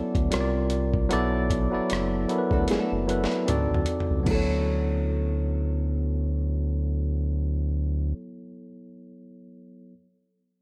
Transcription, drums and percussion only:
0.15 kick medium
0.15 closed hi-hat soft
0.32 cross-stick loud
0.32 closed hi-hat medium
0.70 closed hi-hat medium
0.94 kick medium
1.11 closed hi-hat medium
1.50 kick medium
1.50 closed hi-hat medium
1.90 cross-stick medium
1.90 closed hi-hat medium
2.29 closed hi-hat medium
2.51 kick medium
2.68 snare soft
2.68 closed hi-hat medium
3.09 closed hi-hat medium
3.24 snare medium
3.32 closed hi-hat soft
3.48 closed hi-hat medium
3.48 mid tom medium
3.74 floor tom medium
3.86 closed hi-hat medium
4.00 floor tom medium
4.26 kick medium
4.26 crash medium

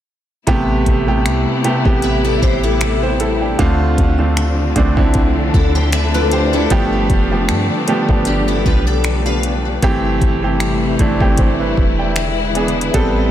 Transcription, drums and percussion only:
0.47 kick loud
0.47 closed hi-hat medium
0.86 kick medium
0.86 closed hi-hat medium
1.26 finger snap medium
1.26 closed hi-hat medium
1.64 closed hi-hat medium
1.85 kick medium
2.02 closed hi-hat medium
2.42 kick medium
2.81 finger snap loud
2.81 closed hi-hat medium
3.20 closed hi-hat medium
3.59 kick loud
3.59 closed hi-hat medium
3.98 kick medium
3.98 closed hi-hat medium
4.37 finger snap medium
4.37 closed hi-hat medium
4.76 kick medium
4.76 closed hi-hat medium
4.97 kick medium
5.14 kick medium
5.14 closed hi-hat medium
5.54 kick medium
5.92 finger snap loud
5.92 closed hi-hat medium
6.32 closed hi-hat medium
6.70 kick loud
6.70 closed hi-hat medium
7.10 kick medium
7.10 closed hi-hat medium
7.49 finger snap medium
7.49 closed hi-hat medium
7.88 closed hi-hat medium
8.09 kick medium
8.25 closed hi-hat medium
8.66 kick medium
9.04 finger snap loud
9.04 closed hi-hat medium
9.43 closed hi-hat medium
9.82 kick loud
9.82 closed hi-hat medium
10.21 kick medium
10.21 closed hi-hat medium
10.60 finger snap medium
10.60 closed hi-hat medium
10.99 kick medium
10.99 closed hi-hat medium
11.21 kick medium
11.37 kick loud
11.37 closed hi-hat medium
11.77 kick medium
12.16 finger snap loud
12.16 closed hi-hat medium
12.55 closed hi-hat medium
12.68 closed hi-hat soft
12.81 closed hi-hat medium
12.94 kick loud
12.94 closed hi-hat medium

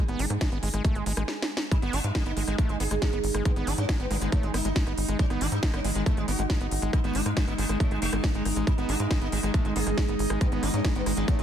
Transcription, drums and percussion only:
0.08 closed hi-hat soft
0.19 open hi-hat loud
0.30 cross-stick soft
0.30 closed hi-hat medium
0.41 kick loud
0.41 snare loud
0.41 closed hi-hat medium
0.52 closed hi-hat soft
0.63 open hi-hat loud
0.74 cross-stick soft
0.74 closed hi-hat medium
0.84 kick loud
0.84 closed hi-hat medium
0.95 closed hi-hat soft
1.06 open hi-hat loud
1.17 cross-stick medium
1.17 closed hi-hat medium
1.28 snare medium
1.42 snare medium
1.57 snare loud
1.71 kick loud
1.71 cross-stick soft
1.71 closed hi-hat medium
1.82 closed hi-hat soft
1.93 open hi-hat loud
2.04 closed hi-hat medium
2.15 kick loud
2.15 cross-stick medium
2.15 snare loud
2.15 closed hi-hat medium
2.26 closed hi-hat soft
2.37 open hi-hat loud
2.48 cross-stick soft
2.48 closed hi-hat medium
2.58 kick loud
2.58 closed hi-hat medium
2.69 closed hi-hat soft
2.80 open hi-hat loud
2.91 cross-stick soft
2.91 closed hi-hat medium
3.02 kick loud
3.02 snare loud
3.02 closed hi-hat medium
3.13 closed hi-hat soft
3.24 open hi-hat loud
3.35 cross-stick medium
3.35 closed hi-hat medium
3.45 kick loud
3.45 closed hi-hat medium
3.56 closed hi-hat soft
3.67 cross-stick soft
3.67 open hi-hat loud
3.78 closed hi-hat medium
3.89 kick loud
3.89 snare loud
3.89 closed hi-hat medium
4.00 closed hi-hat soft
4.11 cross-stick soft
4.11 open hi-hat loud
4.21 closed hi-hat medium
4.32 kick loud
4.32 closed hi-hat medium
4.43 closed hi-hat soft
4.54 cross-stick medium
4.54 open hi-hat loud
4.65 closed hi-hat medium
4.76 kick loud
4.76 snare loud
4.76 closed hi-hat medium
4.87 cross-stick soft
4.87 closed hi-hat soft
4.98 open hi-hat loud
5.08 closed hi-hat medium
5.19 kick loud
5.19 closed hi-hat medium
5.30 cross-stick soft
5.30 closed hi-hat soft
5.41 open hi-hat loud
5.52 closed hi-hat medium
5.63 kick loud
5.63 snare loud
5.63 closed hi-hat medium
5.74 cross-stick medium
5.74 closed hi-hat soft
5.84 open hi-hat loud
5.95 closed hi-hat medium
6.06 kick loud
6.06 cross-stick soft
6.06 closed hi-hat medium
6.17 closed hi-hat soft
6.28 open hi-hat loud
6.39 closed hi-hat medium
6.50 kick loud
6.50 cross-stick soft
6.50 snare loud
6.50 closed hi-hat medium
6.61 closed hi-hat soft
6.71 open hi-hat loud
6.82 closed hi-hat medium
6.93 kick loud
6.93 cross-stick medium
6.93 closed hi-hat soft
7.04 closed hi-hat soft
7.15 open hi-hat loud
7.26 cross-stick soft
7.26 closed hi-hat medium
7.37 kick loud
7.37 snare loud
7.37 closed hi-hat medium
7.48 closed hi-hat soft
7.58 open hi-hat loud
7.69 cross-stick soft
7.69 closed hi-hat medium
7.80 kick loud
7.80 closed hi-hat medium
7.91 closed hi-hat soft
8.02 open hi-hat loud
8.13 cross-stick medium
8.13 closed hi-hat medium
8.24 kick loud
8.24 snare loud
8.24 closed hi-hat medium
8.35 closed hi-hat soft
8.45 cross-stick soft
8.45 open hi-hat loud
8.56 closed hi-hat medium
8.67 kick loud
8.67 cross-stick soft
8.67 closed hi-hat medium
8.78 closed hi-hat soft
8.89 open hi-hat loud
9.00 closed hi-hat medium
9.11 kick loud
9.11 cross-stick medium
9.11 snare loud
9.11 closed hi-hat medium
9.21 closed hi-hat soft
9.32 open hi-hat loud
9.43 cross-stick soft
9.43 closed hi-hat medium
9.54 kick loud
9.54 closed hi-hat medium
9.65 closed hi-hat soft
9.76 open hi-hat loud
9.87 cross-stick soft
9.87 closed hi-hat medium
9.98 kick loud
9.98 snare loud
9.98 closed hi-hat soft
10.08 closed hi-hat soft
10.19 open hi-hat loud
10.30 cross-stick medium
10.41 kick loud
10.41 closed hi-hat medium
10.52 closed hi-hat soft
10.63 cross-stick soft
10.63 open hi-hat loud
10.74 closed hi-hat medium
10.85 kick loud
10.85 snare loud
10.85 closed hi-hat medium
10.95 closed hi-hat soft
11.06 cross-stick soft
11.06 open hi-hat loud
11.17 closed hi-hat medium
11.28 kick loud
11.28 closed hi-hat medium
11.39 closed hi-hat soft

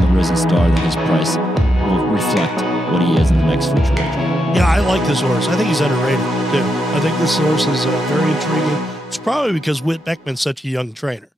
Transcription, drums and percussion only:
0.57 kick medium
0.77 finger snap medium
1.57 kick loud
2.37 finger snap medium
3.17 kick loud
3.77 kick medium
3.97 finger snap medium
4.57 kick loud

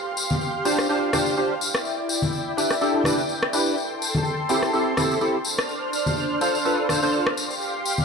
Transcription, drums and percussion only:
0.17 tambourine medium
0.30 tambourine medium
0.30 high conga medium
0.41 tambourine soft
0.65 tambourine medium
0.79 cross-stick medium
0.79 tambourine soft
0.90 tambourine soft
1.13 cross-stick medium
1.13 tambourine medium
1.13 high conga medium
1.26 tambourine soft
1.37 tambourine soft
1.61 tambourine medium
1.74 cross-stick medium
1.74 tambourine soft
1.85 tambourine soft
2.09 tambourine medium
2.22 tambourine medium
2.22 high conga medium
2.33 tambourine soft
2.58 tambourine medium
2.70 cross-stick medium
2.70 tambourine soft
2.81 tambourine soft
3.04 cross-stick medium
3.04 tambourine medium
3.04 high conga medium
3.18 tambourine soft
3.29 tambourine soft
3.43 cross-stick medium
3.53 tambourine medium
3.66 tambourine soft
3.78 tambourine soft
4.02 tambourine medium
4.15 tambourine soft
4.15 high conga medium
4.25 tambourine soft
4.49 tambourine medium
4.63 cross-stick medium
4.63 tambourine soft
4.73 tambourine soft
4.97 cross-stick medium
4.97 tambourine medium
4.97 high conga medium
5.11 tambourine soft
5.21 tambourine soft
5.45 tambourine medium
5.58 cross-stick medium
5.58 tambourine soft
5.69 tambourine soft
5.93 tambourine medium
6.06 tambourine soft
6.06 high conga medium
6.16 tambourine soft
6.41 tambourine medium
6.55 tambourine soft
6.65 tambourine soft
6.89 cross-stick medium
6.89 tambourine medium
6.89 high conga medium
7.03 tambourine soft
7.13 tambourine soft
7.27 cross-stick medium
7.37 tambourine medium
7.51 tambourine soft
7.61 tambourine soft
7.85 tambourine medium
7.98 tambourine soft
7.98 high conga medium

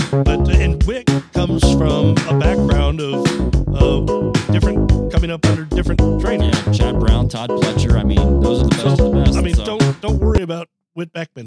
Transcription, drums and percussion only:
0.00 clap loud
0.26 kick medium
0.26 closed hi-hat medium
0.53 kick loud
0.53 closed hi-hat medium
0.81 kick medium
0.81 closed hi-hat medium
1.07 snare loud
1.07 clap medium
1.07 closed hi-hat loud
1.07 tambourine medium
1.35 closed hi-hat medium
1.62 kick loud
1.62 closed hi-hat medium
1.89 closed hi-hat medium
2.17 snare loud
2.17 clap medium
2.17 closed hi-hat medium
2.17 tambourine medium
2.44 kick medium
2.44 open hi-hat medium
2.71 kick loud
2.71 closed hi-hat medium
2.99 closed hi-hat medium
3.25 snare loud
3.25 clap medium
3.25 closed hi-hat loud
3.25 tambourine medium
3.53 kick medium
3.53 closed hi-hat medium
3.80 kick loud
3.80 closed hi-hat medium
4.08 closed hi-hat medium
4.35 snare loud
4.35 clap medium
4.35 closed hi-hat medium
4.35 tambourine medium
4.62 kick medium
4.62 closed hi-hat medium
4.89 kick loud
4.89 closed hi-hat medium
5.17 kick medium
5.17 closed hi-hat medium
5.44 snare loud
5.44 clap medium
5.44 closed hi-hat loud
5.44 tambourine medium
5.71 closed hi-hat medium
5.99 kick loud
5.99 closed hi-hat medium
6.26 closed hi-hat medium
6.53 snare loud
6.53 clap loud
6.53 closed hi-hat medium
6.53 tambourine medium
6.80 kick medium
6.80 closed hi-hat medium
7.08 kick loud
7.08 closed hi-hat medium
7.36 closed hi-hat medium
7.62 snare loud
7.62 clap medium
7.62 closed hi-hat loud
7.62 tambourine medium
7.89 kick medium
7.89 closed hi-hat medium
8.17 kick loud
8.17 closed hi-hat medium
8.44 closed hi-hat medium
8.71 snare loud
8.71 clap medium
8.71 closed hi-hat medium
8.71 tambourine medium
8.98 kick medium
8.98 closed hi-hat medium
9.26 kick loud
9.26 closed hi-hat medium
9.53 kick medium
9.53 closed hi-hat medium
9.80 snare loud
9.80 clap medium
9.80 closed hi-hat loud
9.80 tambourine medium
10.08 closed hi-hat medium

